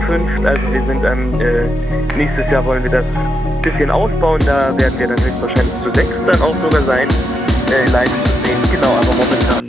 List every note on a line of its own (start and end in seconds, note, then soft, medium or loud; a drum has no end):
0.00 1.31 G#1 medium
0.00 1.30 B2 medium
0.00 1.30 G#3 medium
0.00 4.36 A#3 medium
0.00 1.29 F#4 medium
0.07 0.15 G#3 medium
0.07 0.16 F#4 medium
0.07 0.16 A#4 medium
0.07 0.16 B4 loud
0.36 0.41 G#3 medium
0.36 0.42 F#4 medium
0.36 0.42 A#4 medium
0.36 0.42 B4 loud
0.56 finger snap medium
0.64 0.70 G#3 medium
0.64 0.70 F#4 medium
0.64 0.71 A#4 medium
0.64 0.71 B4 loud
0.75 1.29 G#5 medium
0.93 1.02 G#3 medium
0.93 1.02 F#4 medium
0.93 1.03 A#4 medium
0.93 1.03 B4 medium
1.32 4.39 D#1 medium
1.32 4.37 C#3 medium
1.32 1.59 D#3 loud
1.32 4.37 F#3 medium
1.32 1.59 D#4 medium
1.32 4.37 D#4 medium
1.32 1.60 F#4 medium
1.32 1.60 C#5 loud
1.61 1.69 D#3 medium
1.61 1.70 D#4 medium
1.61 1.70 F#4 medium
1.61 1.70 C#5 loud
1.90 1.95 D#3 medium
1.90 1.95 D#4 medium
1.90 1.96 F#4 medium
1.90 1.96 C#5 loud
2.10 finger snap medium
2.19 2.24 D#3 medium
2.19 2.24 D#4 medium
2.19 2.25 F#4 medium
2.19 2.25 F5 loud
2.39 2.46 D#5 medium
2.47 2.56 D#3 medium
2.47 2.56 D#4 medium
2.47 2.57 F#4 medium
2.47 2.57 C#5 medium
2.47 2.56 G#5 medium
2.86 3.13 D#3 loud
2.86 3.13 D#4 medium
2.86 3.14 F#4 medium
2.86 3.14 C#5 loud
3.15 3.23 D#3 medium
3.15 3.23 D#4 medium
3.15 3.24 F#4 medium
3.15 3.24 C#5 loud
3.15 3.23 G#5 medium
3.25 3.31 G#5 medium
3.35 3.41 G#5 medium
3.43 3.49 D#3 medium
3.43 3.49 D#4 medium
3.43 3.50 F#4 medium
3.43 3.50 C#5 loud
3.63 finger snap medium
3.63 swell medium
3.72 3.78 D#3 medium
3.72 3.78 D#4 medium
3.72 3.78 F#4 medium
3.72 3.79 F5 loud
3.92 4.09 D#3 medium
3.92 4.09 D#4 medium
3.92 4.10 F#4 medium
3.92 4.10 C#5 medium
4.11 4.16 D#3 medium
4.11 4.16 D#4 medium
4.11 4.17 F#4 medium
4.11 4.17 C#5 medium
4.39 7.45 C#3 medium
4.39 4.67 F#3 medium
4.39 9.60 F#3 medium
4.39 7.45 A#3 medium
4.39 4.96 A#3 medium
4.39 4.67 C#4 medium
4.39 4.96 F4 medium
4.39 4.67 F4 medium
4.39 4.96 F#4 medium
4.39 4.68 A#4 loud
4.39 4.96 C#5 medium
4.39 4.96 F5 medium
4.39 kick loud
4.39 snare soft
4.39 closed hi-hat medium
4.39 riser medium
4.60 closed hi-hat medium
4.69 4.77 F#3 medium
4.69 4.77 C#4 medium
4.69 4.78 F4 medium
4.69 4.78 A#4 loud
4.79 kick loud
4.79 snare soft
4.79 closed hi-hat medium
4.97 5.03 F#3 medium
4.97 5.92 A#3 medium
4.97 5.03 C#4 medium
4.97 5.92 F4 medium
4.97 5.04 F4 medium
4.97 5.92 F#4 medium
4.97 5.04 A#4 loud
4.97 5.92 C#5 medium
4.97 5.92 F#5 loud
4.97 closed hi-hat medium
5.17 kick medium
5.17 snare medium
5.17 closed hi-hat medium
5.27 5.32 F#3 medium
5.27 5.32 C#4 medium
5.27 5.32 F4 medium
5.27 5.33 D#5 loud
5.37 closed hi-hat medium
5.55 5.64 F#3 medium
5.55 5.64 C#4 medium
5.55 5.64 F4 medium
5.55 5.65 A#4 loud
5.55 kick loud
5.55 snare medium
5.55 closed hi-hat medium
5.75 open hi-hat medium
5.93 6.21 F#3 loud
5.93 6.50 A#3 medium
5.93 6.21 C#4 medium
5.93 6.50 F4 medium
5.93 6.21 F4 medium
5.93 6.50 F#4 medium
5.93 6.22 A#4 loud
5.93 6.50 C#5 medium
5.93 6.50 F5 medium
5.93 kick medium
5.93 snare medium
5.93 closed hi-hat medium
6.14 closed hi-hat medium
6.22 6.31 F#3 medium
6.22 6.31 C#4 medium
6.22 6.31 F4 medium
6.22 6.32 A#4 loud
6.33 kick loud
6.33 snare medium
6.33 closed hi-hat medium
6.51 6.57 F#3 medium
6.51 7.46 A#3 medium
6.51 6.57 C#4 medium
6.51 7.46 F4 medium
6.51 6.57 F4 medium
6.51 7.46 F#4 medium
6.51 6.58 A#4 loud
6.51 7.46 C#5 medium
6.51 7.46 F#5 medium
6.51 closed hi-hat medium
6.71 kick medium
6.71 snare medium
6.71 closed hi-hat medium
6.80 6.86 F#3 medium
6.80 6.86 C#4 medium
6.80 6.86 F4 medium
6.80 6.86 D#5 loud
6.91 closed hi-hat medium
7.09 7.17 F#3 medium
7.09 7.18 C#4 medium
7.09 7.18 F4 medium
7.09 7.18 A#4 medium
7.09 kick loud
7.09 snare medium
7.09 closed hi-hat medium
7.29 open hi-hat medium
7.47 7.74 B2 medium
7.47 9.60 D3 medium
7.47 7.75 B3 medium
7.47 8.04 B3 medium
7.47 9.60 B3 medium
7.47 8.04 D4 medium
7.47 8.04 F#4 medium
7.47 9.60 F#4 medium
7.47 7.75 F#4 medium
7.47 8.04 D5 medium
7.47 7.75 D5 loud
7.47 8.04 F#5 medium
7.47 kick loud
7.47 snare medium
7.47 closed hi-hat medium
7.68 snare medium
7.68 closed hi-hat medium
7.76 7.84 B2 medium
7.76 7.85 B3 medium
7.76 7.85 F#4 medium
7.76 7.85 D5 loud
7.87 kick medium
7.87 snare medium
7.87 closed hi-hat medium
8.05 8.10 B2 medium
8.05 8.11 B3 medium
8.05 8.24 B3 medium
8.05 8.24 D4 medium
8.05 8.24 F#4 medium
8.05 8.11 F#4 medium
8.05 8.24 D5 medium
8.05 8.11 D5 medium
8.05 8.24 G#5 medium
8.05 snare medium
8.05 closed hi-hat medium
8.24 8.51 B2 loud
8.24 8.52 B3 medium
8.24 8.81 B3 medium
8.24 8.81 D4 medium
8.24 8.81 F#4 medium
8.24 8.52 F#4 medium
8.24 8.81 D5 medium
8.24 8.52 D5 loud
8.24 8.81 F#5 medium
8.24 kick medium
8.24 snare medium
8.24 closed hi-hat medium
8.45 snare medium
8.45 closed hi-hat medium
8.53 8.61 B2 medium
8.53 8.62 B3 medium
8.53 8.62 F#4 medium
8.53 8.62 D5 loud
8.64 kick loud
8.64 snare medium
8.64 closed hi-hat medium
8.82 8.87 B2 medium
8.82 8.88 B3 medium
8.82 9.01 B3 medium
8.82 9.01 D4 medium
8.82 9.01 F#4 medium
8.82 8.88 F#4 medium
8.82 9.01 D5 medium
8.82 8.88 D5 loud
8.82 9.01 G#5 medium
8.82 snare medium
8.82 open hi-hat medium
9.01 9.28 B2 medium
9.01 9.28 B3 medium
9.01 9.39 B3 medium
9.01 9.39 D4 medium
9.01 9.39 F#4 medium
9.01 9.29 F#4 medium
9.01 9.39 D5 medium
9.01 9.29 D5 loud
9.01 9.39 F#5 medium
9.01 kick loud
9.01 snare medium
9.01 closed hi-hat medium
9.12 snare medium
9.21 snare medium
9.21 closed hi-hat medium
9.30 9.38 B2 medium
9.30 9.39 B3 medium
9.30 9.39 F#4 medium
9.30 9.39 D5 loud
9.30 snare medium
9.40 9.60 B2 loud
9.40 9.60 B3 medium
9.40 9.60 D4 medium
9.40 9.60 F#4 medium
9.40 9.60 D5 medium
9.40 9.60 D5 loud
9.40 9.60 F#5 medium
9.40 kick loud
9.40 snare loud
9.40 closed hi-hat medium
9.50 snare medium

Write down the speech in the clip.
fünft, also wir sind ähm, äh, nächstes Jahr wollen wir das bisschen ausbauen, da werden wir dann höchstwahrscheinlich zu sechs dann auch sogar sein, äh, live zu sehen. Genau, aber momentan